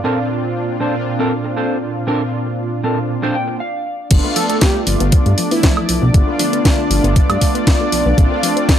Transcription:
Already playing: analog synth pad D4 D5
0.03 analog polysynth A#2 C4 D4 F4, clean electric guitar C4 D4 A4 A#4
0.29 muted clean electric guitar stroke
0.43 muted clean electric guitar stroke
0.79 analog polysynth A#2 C4 D4 F4, clean electric guitar C4 D4 A4 C5
1.05 muted clean electric guitar stroke
1.19 clean electric guitar C4 D4 A4 A#4
1.44 muted clean electric guitar stroke
1.56 clean electric guitar C4 D4 A4 C5
1.95 muted clean electric guitar stroke
2.06 analog polysynth A#2 C4 D4 F4, clean electric guitar C4 D4 A4 A#4
2.33 muted clean electric guitar stroke
2.46 muted clean electric guitar stroke
2.83 analog polysynth A#2 C4 D4 F4, clean electric guitar C4 D4 A4 A#4
3.09 muted clean electric guitar stroke
3.22 clean electric guitar C4 D4 A4 C5
3.34 clean electric guitar G5
3.48 muted clean electric guitar stroke
3.60 clean electric guitar F5
4.10 analog synth bass G1, synth arpeggio sound F3, analog polysynth A3 B3 D4 F4, analog synth pad D4 D5, kick, closed hi-hat, crash
4.24 synth arpeggio sound A3
4.36 synth arpeggio sound F3, analog synth lead A4, open hi-hat
4.50 synth arpeggio sound B3, analog synth lead A4, closed hi-hat
4.61 synth arpeggio sound F3, analog synth lead G4, kick, snare, closed hi-hat
4.75 synth arpeggio sound A3
4.87 analog synth bass G1, synth arpeggio sound F3, analog polysynth A3 B3 D4 F4, open hi-hat
5.00 analog synth bass G1, synth arpeggio sound B3, closed hi-hat
5.12 analog synth bass G2, synth arpeggio sound F3, kick, closed hi-hat
5.26 analog synth bass G2, synth arpeggio sound A3, closed hi-hat
5.37 synth arpeggio sound F3, analog polysynth F3 A3 B3 D4, open hi-hat
5.51 synth arpeggio sound B3, analog synth lead E4, open hi-hat
5.63 synth arpeggio sound F3, kick, snare, closed hi-hat
5.77 synth arpeggio sound A3, high woodblock
5.89 analog synth bass B1, synth arpeggio sound F3, open hi-hat
6.02 analog synth bass B1, synth arpeggio sound B3
6.13 analog synth bass G1, synth arpeggio sound F3, analog polysynth A3 B3 D4 F4, kick, closed hi-hat
6.27 synth arpeggio sound A3
6.39 synth arpeggio sound F3, analog synth lead D4, open hi-hat
6.53 synth arpeggio sound B3, closed hi-hat
6.65 synth arpeggio sound F3, analog synth lead D4, kick, snare, closed hi-hat
6.78 synth arpeggio sound A3
6.90 analog synth bass G1, synth arpeggio sound F3, analog polysynth A3 B3 D4 F4, open hi-hat
7.04 analog synth bass G1, synth arpeggio sound B3, closed hi-hat
7.16 synth arpeggio sound F3, kick, closed hi-hat
7.29 analog synth bass G2, synth arpeggio sound A3, closed hi-hat, high woodblock
7.40 synth arpeggio sound F3, analog polysynth A3 B3 D4 F4, kick, open hi-hat
7.55 synth arpeggio sound B3, closed hi-hat
7.67 synth arpeggio sound F3, kick, snare, closed hi-hat
7.80 synth arpeggio sound A3
7.92 analog synth bass B1, synth arpeggio sound F3, open hi-hat
8.06 analog synth bass B1, synth arpeggio sound B3
8.16 analog synth bass A#1, synth arpeggio sound F3, analog polysynth A3 C4 D4 F4, kick, closed hi-hat
8.31 synth arpeggio sound A#3
8.43 synth arpeggio sound F3, open hi-hat
8.56 synth arpeggio sound C4, closed hi-hat
8.68 synth arpeggio sound F3, kick, snare, closed hi-hat

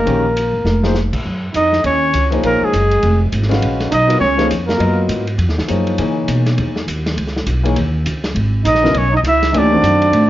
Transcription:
Already playing: trombone A#3, trumpet A#4
0.05 upright bass A#1, grand piano D#3 G#3 C#4 G4 A#4, ride
0.37 hi-hat pedal, ride
0.53 upright bass G#1
0.64 upright bass F1, snare
0.83 grand piano F3 A#3 D#4 G#4 C5, snare
0.95 snare, hi-hat pedal
1.13 upright bass A#2, kick, crash
1.25 upright bass F#2
1.54 upright bass F2, trombone D#4, trumpet D#5, hi-hat pedal, ride
1.73 snare
1.84 upright bass D#2, trombone C#4, trumpet C#5, ride
2.13 upright bass C#2, hi-hat pedal, ride
2.31 grand piano F3 A#3 D#4 G#4 C#5, ride
2.43 upright bass A#1, trombone A#3, trumpet A#4, ride
2.61 trombone G#3, trumpet G#4, muted upright bass stroke
2.73 upright bass F#1, hi-hat pedal, ride
2.91 ride
3.03 upright bass F1, ride
3.32 upright bass G#1, hi-hat pedal, ride
3.42 snare
3.49 grand piano G#3 C#4 F#4 B4 F5, snare, ride
3.62 upright bass A#1, ride
3.80 snare, ride
3.90 upright bass B1, trombone D#4, trumpet D#5, hi-hat pedal, ride
4.07 grand piano F#3 B3 F4 A#4 D#5, ride
4.19 upright bass C#2, trombone C#4, trumpet C#5
4.37 grand piano F3 A#3 D#4 G#4 C#5, snare, ride
4.50 upright bass F2, hi-hat pedal, ride
4.66 trombone A#3, trumpet A#4, snare
4.78 upright bass F#2, grand piano F#3 B3 F4 A#4 D#5, ride
5.08 upright bass G#2, hi-hat pedal, ride
5.27 ride
5.38 upright bass F2, ride
5.49 upright bass D#2, snare
5.58 upright bass C#2, snare
5.68 upright bass F#2, grand piano F3 A#3 D#4 G#4 C#5, hi-hat pedal, ride
5.87 ride
5.98 upright bass C#3, grand piano E3 A#3 D#4 G#4 C#5, ride
6.28 upright bass B2, hi-hat pedal, ride
6.46 snare, ride
6.58 upright bass E2, ride
6.76 snare
6.87 upright bass D#2, hi-hat pedal, ride
7.06 snare, ride
7.17 upright bass C#2, ride
7.27 snare
7.37 snare
7.47 upright bass B1, hi-hat pedal, ride
7.63 grand piano E3 A#3 D#4 G#4 C#5, ride
7.76 upright bass D#2, ride
8.06 upright bass C#2, hi-hat pedal, ride
8.24 snare, ride
8.35 upright bass G#1, ride
8.64 upright bass A#1, trombone D#4, trumpet D#5, hi-hat pedal, ride
8.75 snare
8.83 grand piano C#3 F#3 B3 E4 A#4, snare
8.94 upright bass B1, trombone C#4, trumpet C#5, ride
9.12 trombone D#4
9.17 trumpet D#5
9.23 upright bass C#2, trombone E4, hi-hat pedal, ride
9.28 trumpet E5
9.42 snare, ride
9.53 upright bass D2, grand piano E3 A#3 C#4 D#4 G4, trombone D4, ride
9.58 trumpet D5
9.71 grand piano D#3 A3 C4 D4 F#4
9.82 upright bass F#2, hi-hat pedal, ride
10.02 ride
10.12 upright bass A2, ride

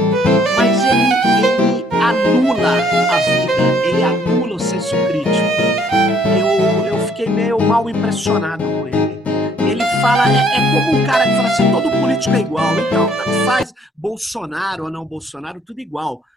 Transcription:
Already playing: steel-string acoustic guitar A2 E3 G3 C4 E4 A4
0.13 violin B4
0.25 steel-string acoustic guitar A2 E3 G3 C4 E4 A4, violin C5
0.46 violin D5
0.57 steel-string acoustic guitar C3 G3 A#3 E4 G4, violin E5
0.80 violin G5
0.90 steel-string acoustic guitar C3 G3 A#3 E4 G4, violin G#5
1.11 violin F#5
1.23 steel-string acoustic guitar C3 G3 A#3 E4 G4, violin G5
1.43 violin C5
1.58 steel-string acoustic guitar C3 G3 A#3 E4 G4
1.91 steel-string acoustic guitar F3 C4 D#4 G#4, violin A#4
2.10 violin C5
2.24 steel-string acoustic guitar F3 C4 D#4 G#4
2.44 violin E5
2.58 steel-string acoustic guitar F3 C4 D#4 G#4, violin D#5
2.79 violin F5
2.92 steel-string acoustic guitar F3 C4 D#4 G#4
3.12 violin D#5
3.26 steel-string acoustic guitar C3 F#3 A#3 D#4 A#4
3.49 violin C5
3.58 steel-string acoustic guitar C3 F#3 A#3 D#4 A#4
3.92 steel-string acoustic guitar F3 C4 D#4 A4
4.26 steel-string acoustic guitar F3 C4 D#4 A4
4.58 steel-string acoustic guitar A#2 F3 G#3 C#4 F4 A#4
4.82 violin C#5
4.91 steel-string acoustic guitar A#2 F3 G#3 C#4 F4 A#4
5.25 steel-string acoustic guitar A#2 F3 G#3 C#4 F4 A#4, violin D#5
5.58 steel-string acoustic guitar A#2 F3 G#3 C#4 F4 A#4
5.78 violin F5
5.92 steel-string acoustic guitar A2 E3 G3 C#4 E4 A4, violin G5
6.11 violin E5
6.24 steel-string acoustic guitar A2 E3 G3 C#4 E4 A4
6.58 steel-string acoustic guitar A2 E3 G3 C#4 E4 A4
6.92 steel-string acoustic guitar A2 E3 G3 C#4 E4 A4
7.25 steel-string acoustic guitar G#2 D#3 G3 C4 D#4 G#4
7.58 steel-string acoustic guitar G#2 D#3 G3 C4 D#4 G#4
7.92 steel-string acoustic guitar G#2 D#3 G3 C4 D#4 G#4
8.25 steel-string acoustic guitar G#2 D#3 G3 C4 D#4 G#4
8.59 steel-string acoustic guitar G#2 D#3 F#3 C4 D#4 G#4
8.92 steel-string acoustic guitar G#2 D#3 F#3 C4 D#4 G#4
9.25 steel-string acoustic guitar G#2 D#3 F#3 C4 D#4 G#4
9.58 steel-string acoustic guitar G#2 D#3 F#3 C4 D#4 G#4
9.80 violin F5
9.92 steel-string acoustic guitar C#3 G#3 C4 F4 G#4
10.15 violin G5
10.24 steel-string acoustic guitar C#3 G#3 C4 F4 G#4
10.47 violin G#5
10.57 steel-string acoustic guitar C#3 G#3 C4 F4 G#4
10.92 steel-string acoustic guitar C#3 G#3 C4 F4 G#4
11.12 violin E5
11.24 steel-string acoustic guitar C3 G3 A#3 E4 G4
11.47 violin F5
11.59 steel-string acoustic guitar C3 G3 A#3 E4 G4, violin E5
11.91 steel-string acoustic guitar C3 G3 A#3 E4 G4
12.25 steel-string acoustic guitar C3 G3 A#3 E4 G4
12.58 steel-string acoustic guitar A2 E3 G3 C4 E4 A4, violin D5
12.78 violin C5
12.91 steel-string acoustic guitar A2 E3 G3 C4 E4 A4, violin E5
13.11 violin D5
13.26 steel-string acoustic guitar A2 E3 G3 C4 E4 A4
13.59 steel-string acoustic guitar A2 E3 G3, violin C5

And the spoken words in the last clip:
mas ele, ele anula a vida, ele anula o senso crítico. Eu, eu fiquei meio mal impressionado com ele. Ele fala, é, é como o cara que fala assim: todo político é igual, então tanto faz, Bolsonaro ou não Bolsonaro, tudo igual.